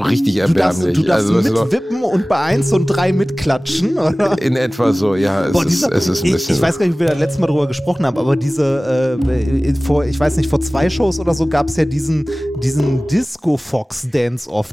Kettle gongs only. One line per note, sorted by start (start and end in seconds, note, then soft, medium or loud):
0.00 1.25 C#3 medium
0.06 3.65 C#4 medium
1.30 1.38 D4 soft
2.51 5.92 C#3 medium
3.69 3.77 D4 medium
4.84 8.09 C#4 medium
5.97 6.05 D4 soft
7.06 10.17 C#3 medium
8.13 8.21 D4 soft
9.18 12.24 C#4 medium
9.23 13.24 C#2 loud
10.21 10.29 D4 soft
12.28 12.36 D4 soft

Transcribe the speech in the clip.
richtig Du darfst, erbärmlich. du darfst also mitwippen und bei eins und drei mitklatschen, oder? in etwa so. Ja, es Boah, ist dieser, es ist ein ich, bisschen. ich weiß gar nicht, wie wir da letztes Mal drüber gesprochen haben, aber diese, äh, vor, ich weiß nicht, vor zwei Shows oder so gab es ja diesen, diesen Disco-Fox-Dance-Off,